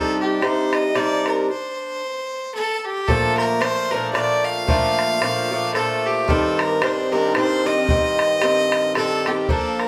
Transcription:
0.00 0.40 C3 medium
0.00 0.42 G3 medium
0.00 0.44 D4 medium
0.00 0.43 D#4 medium
0.00 0.20 A4 medium
0.21 0.44 G4 medium
0.41 0.94 C3 soft
0.41 0.95 G3 medium
0.41 0.97 D4 medium
0.41 0.97 D#4 medium
0.41 0.75 C5 medium
0.41 bodhran medium
0.73 0.98 D#5 medium
0.73 bodhran medium
0.95 1.48 C3 medium
0.95 1.49 G3 medium
0.95 2.00 D4 medium
0.95 1.50 D#4 medium
0.95 1.29 D5 medium
0.95 bodhran soft
1.26 1.50 A#4 medium
1.26 bodhran soft
1.50 2.52 C5 medium
2.54 2.77 A4 medium
2.77 2.86 A4 medium
2.85 3.09 G4 medium
3.08 3.60 A#2 medium
3.08 3.61 F3 medium
3.08 3.62 A3 medium
3.08 3.64 D4 medium
3.08 3.37 A4 loud
3.08 bodhran medium
3.37 3.63 A#4 medium
3.37 bodhran medium
3.61 3.91 A#2 medium
3.61 3.92 F3 medium
3.61 3.93 A3 soft
3.61 3.94 D4 medium
3.61 3.93 C5 loud
3.61 bodhran medium
3.91 4.12 A#2 medium
3.91 4.13 F3 medium
3.91 4.15 A3 medium
3.91 4.16 D4 medium
3.91 4.13 A#4 medium
4.13 4.66 A#2 medium
4.13 4.67 F3 medium
4.13 4.68 A3 medium
4.13 4.69 D4 medium
4.13 4.46 D5 medium
4.13 bodhran medium
4.45 5.74 F5 medium
4.68 5.20 A#2 medium
4.68 5.21 F3 medium
4.68 5.22 A3 medium
4.68 5.24 D4 medium
4.68 bodhran medium
4.99 bodhran soft
5.21 5.50 A#2 medium
5.21 5.51 F3 medium
5.21 5.52 A3 medium
5.21 5.53 D4 medium
5.21 bodhran medium
5.51 5.72 A#2 medium
5.51 5.74 F3 medium
5.51 5.75 A3 medium
5.51 5.76 D4 medium
5.74 6.27 A#2 medium
5.74 6.28 F3 medium
5.74 6.29 A3 medium
5.74 6.30 D4 medium
5.74 6.08 A4 medium
5.74 bodhran medium
6.07 6.31 G4 medium
6.28 6.80 G2 medium
6.28 6.82 D#3 medium
6.28 6.82 C4 medium
6.28 6.84 D4 medium
6.28 6.61 A4 medium
6.28 bodhran medium
6.59 6.84 A#4 medium
6.59 bodhran medium
6.82 7.11 G2 medium
6.82 7.12 D#3 medium
6.82 7.13 C4 medium
6.82 7.14 D4 medium
6.82 7.14 C5 medium
6.82 bodhran medium
7.12 7.33 G2 medium
7.12 7.35 D#3 medium
7.12 7.35 C4 medium
7.12 7.36 D4 medium
7.12 7.35 A#4 medium
7.34 7.63 G2 medium
7.34 7.65 D#3 medium
7.34 7.65 C4 medium
7.34 7.67 D4 medium
7.34 7.68 C5 loud
7.34 bodhran medium
7.64 7.87 G2 soft
7.64 7.88 D#3 medium
7.64 7.89 C4 medium
7.64 7.90 D4 soft
7.64 8.95 D#5 medium
7.88 8.40 G2 medium
7.88 8.41 D#3 medium
7.88 8.42 C4 medium
7.88 bodhran medium
8.19 bodhran medium
8.41 8.93 G2 medium
8.41 8.95 D#3 medium
8.41 8.95 C4 medium
8.41 bodhran medium
8.72 bodhran medium
8.95 9.24 G2 soft
8.95 9.25 D#3 medium
8.95 9.26 C4 medium
8.95 9.27 D4 medium
8.95 9.29 A4 loud
8.95 bodhran medium
9.25 9.49 G2 soft
9.25 9.49 D#3 soft
9.25 9.49 C4 soft
9.25 9.49 D4 soft
9.25 9.51 G4 medium
9.25 bodhran soft
9.49 9.87 F3 medium
9.49 9.87 A#3 medium
9.49 9.87 D4 medium
9.49 9.81 A4 medium
9.49 bodhran medium
9.80 9.87 A#4 medium
9.80 bodhran soft

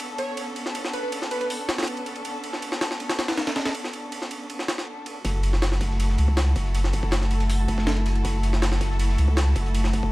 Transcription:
0.00 5.21 B3 medium
0.00 5.21 C#4 medium
0.00 5.21 D4 medium
0.00 5.21 A4 medium
0.18 0.41 C#5 medium
0.18 ride medium
0.37 ride medium
0.56 ride medium
0.66 snare soft
0.75 ride medium
0.85 snare soft
0.93 1.00 B4 medium
0.93 ride medium
1.03 1.09 B4 medium
1.12 ride medium
1.22 snare soft
1.31 1.37 B4 medium
1.31 ride medium
1.41 1.46 B4 medium
1.41 ride soft
1.50 open hi-hat medium
1.69 snare loud
1.69 ride medium
1.78 snare medium
1.78 ride medium
1.83 snare medium
1.83 ride medium
1.87 ride medium
1.97 ride soft
2.06 ride medium
2.16 ride soft
2.25 ride medium
2.44 ride medium
2.53 snare soft
2.62 ride medium
2.72 snare medium
2.81 snare loud
2.81 ride medium
2.91 snare soft
3.00 ride medium
3.09 snare loud
3.09 ride medium
3.19 snare loud
3.19 ride medium
3.28 snare loud
3.28 ride medium
3.37 snare loud
3.37 ride medium
3.47 snare loud
3.47 ride medium
3.56 snare loud
3.56 ride medium
3.65 snare loud
3.65 ride medium
3.75 ride medium
3.84 snare soft
3.93 ride medium
4.12 ride medium
4.22 snare soft
4.31 ride medium
4.50 ride medium
4.59 snare soft
4.68 snare medium
4.68 ride medium
4.78 snare soft
5.06 ride medium
5.25 6.17 F#1 loud
5.25 10.12 A3 medium
5.25 10.12 E4 medium
5.25 10.12 F#4 medium
5.25 10.12 A4 medium
5.25 10.12 A5 medium
5.25 kick loud
5.25 closed hi-hat medium
5.25 ride medium
5.43 closed hi-hat medium
5.43 ride medium
5.53 snare soft
5.62 snare loud
5.62 closed hi-hat medium
5.62 ride medium
5.72 snare medium
5.80 kick medium
5.80 snare soft
5.80 closed hi-hat medium
5.80 ride medium
5.91 snare soft
6.00 closed hi-hat medium
6.00 ride medium
6.09 snare medium
6.18 6.55 C#2 medium
6.18 closed hi-hat medium
6.18 ride medium
6.28 kick loud
6.37 snare loud
6.37 closed hi-hat medium
6.37 ride medium
6.56 7.02 F#1 medium
6.56 kick medium
6.56 closed hi-hat medium
6.56 ride medium
6.66 closed hi-hat soft
6.74 closed hi-hat medium
6.74 ride medium
6.84 snare soft
6.93 kick medium
6.93 closed hi-hat medium
6.93 ride medium
7.03 7.67 F#1 medium
7.03 kick loud
7.11 snare loud
7.11 closed hi-hat medium
7.11 ride medium
7.22 snare soft
7.22 closed hi-hat soft
7.31 closed hi-hat medium
7.31 ride medium
7.40 snare medium
7.40 ride soft
7.50 closed hi-hat medium
7.50 open hi-hat medium
7.68 8.23 F#1 medium
7.68 kick medium
7.68 closed hi-hat medium
7.68 ride medium
7.78 kick medium
7.78 snare loud
7.87 snare loud
7.87 closed hi-hat medium
7.87 ride medium
7.97 ride soft
8.06 closed hi-hat medium
8.06 ride medium
8.15 ride soft
8.25 9.17 F#1 loud
8.25 kick loud
8.25 closed hi-hat medium
8.25 ride medium
8.43 closed hi-hat medium
8.43 ride medium
8.53 snare soft
8.62 snare loud
8.62 closed hi-hat medium
8.62 ride medium
8.72 snare medium
8.81 kick loud
8.81 snare medium
8.81 closed hi-hat medium
8.81 ride medium
8.91 snare soft
8.99 closed hi-hat medium
8.99 ride medium
9.09 snare medium
9.18 9.55 C#2 medium
9.18 closed hi-hat medium
9.18 ride medium
9.28 kick medium
9.37 snare loud
9.37 closed hi-hat medium
9.37 ride medium
9.56 10.02 F#1 medium
9.56 kick loud
9.56 closed hi-hat medium
9.56 ride medium
9.66 closed hi-hat soft
9.75 closed hi-hat medium
9.75 ride medium
9.84 snare soft
9.93 kick loud
9.93 closed hi-hat medium
9.93 ride medium
10.03 10.12 F#1 medium
10.03 kick medium

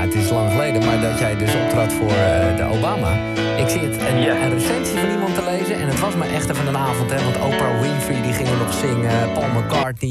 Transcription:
0.00 0.17 A3 soft
0.00 0.18 D4 soft
0.00 0.19 E4 medium
0.16 0.50 F#3 medium
0.16 0.51 A3 medium
0.16 0.50 D4 medium
0.16 0.48 E4 medium
0.50 0.81 A3 soft
0.50 0.82 D4 soft
0.50 0.82 E4 medium
0.81 1.43 D2 medium
0.81 1.14 D3 medium
0.81 1.14 F#3 medium
0.81 1.14 A3 medium
0.81 1.14 D4 medium
0.81 1.12 E4 medium
1.13 1.46 A3 soft
1.13 1.47 D4 medium
1.13 1.46 E4 medium
1.46 2.07 D3 medium
1.46 1.78 F#3 medium
1.46 1.79 A3 medium
1.46 1.77 D4 medium
1.46 1.76 E4 medium
1.77 2.10 A3 soft
1.77 2.10 D4 soft
1.77 2.10 E4 medium
2.09 2.41 A2 medium
2.09 2.39 A2 medium
2.09 2.42 E3 medium
2.09 2.42 B3 medium
2.09 2.42 C#4 medium
2.09 2.40 E4 medium
2.42 3.34 A2 medium
2.42 2.72 B3 soft
2.42 2.74 C#4 soft
2.42 2.74 E4 medium
2.73 3.05 E3 medium
2.73 3.05 B3 medium
2.73 3.05 C#4 medium
2.73 3.04 E4 medium
3.05 3.35 B3 soft
3.05 3.36 C#4 soft
3.05 3.37 E4 medium
3.36 3.68 A2 medium
3.36 3.97 A2 medium
3.36 3.69 E3 medium
3.36 3.68 B3 medium
3.36 3.66 C#4 medium
3.36 3.65 E4 medium
3.66 3.99 B3 soft
3.66 3.99 C#4 soft
3.66 3.99 E4 soft
3.99 4.30 A2 medium
3.99 4.32 E3 medium
3.99 4.32 B3 medium
3.99 4.31 C#4 medium
3.99 4.29 E4 medium
4.31 4.62 F#2 medium
4.31 4.64 B3 soft
4.31 4.64 C#4 soft
4.31 4.64 E4 medium
4.63 4.94 F2 medium
4.63 4.96 F3 medium
4.63 4.96 C4 medium
4.63 4.95 D4 medium
4.63 4.94 A4 medium
4.95 5.94 F3 medium
4.95 5.27 C4 soft
4.95 5.28 D4 soft
4.95 5.28 A4 medium
5.27 5.59 F3 medium
5.27 5.60 C4 medium
5.27 5.60 D4 medium
5.27 5.58 A4 medium
5.59 5.91 C4 soft
5.59 5.91 D4 medium
5.59 5.91 A4 medium
5.91 6.52 F2 medium
5.91 6.23 F3 medium
5.91 6.24 C4 medium
5.91 6.24 D4 medium
5.91 6.23 A4 medium
6.24 6.54 C4 soft
6.24 6.55 D4 soft
6.24 6.56 A4 medium
6.54 6.84 F2 medium
6.54 6.87 F3 medium
6.54 6.87 C4 medium
6.54 6.86 D4 medium
6.54 6.85 A4 medium
6.86 7.16 F2 medium
6.86 7.18 C4 soft
6.86 7.18 D4 medium
6.86 7.18 A4 medium
7.18 7.48 F#2 medium
7.18 7.50 F#3 medium
7.18 7.51 A3 medium
7.18 7.50 D4 medium
7.18 7.49 A4 medium
7.50 8.49 F#3 medium
7.50 7.82 A3 soft
7.50 7.83 D4 soft
7.50 7.82 A4 medium
7.82 8.14 F#3 medium
7.82 8.15 A3 medium
7.82 8.13 D4 medium
7.82 8.12 A4 medium
8.13 8.45 A3 soft
8.13 8.45 D4 soft
8.13 8.45 A4 medium
8.45 9.06 F#2 medium
8.45 8.77 F#3 medium
8.45 8.78 A3 medium
8.45 8.78 D4 medium
8.45 8.76 A4 medium
8.77 9.09 A3 soft
8.77 9.10 D4 medium
8.77 9.09 A4 medium
9.09 9.39 F#2 medium
9.09 9.41 F#3 medium
9.09 9.42 A3 medium
9.09 9.41 D4 medium
9.09 9.39 A4 medium
9.41 9.71 A1 medium
9.41 9.73 A3 soft
9.41 9.74 D4 soft
9.41 9.73 A4 medium
9.73 9.83 E2 medium
9.73 9.83 B2 medium
9.73 9.83 E3 medium
9.73 9.83 B3 medium
9.73 9.83 E4 medium
9.73 9.83 G#4 medium

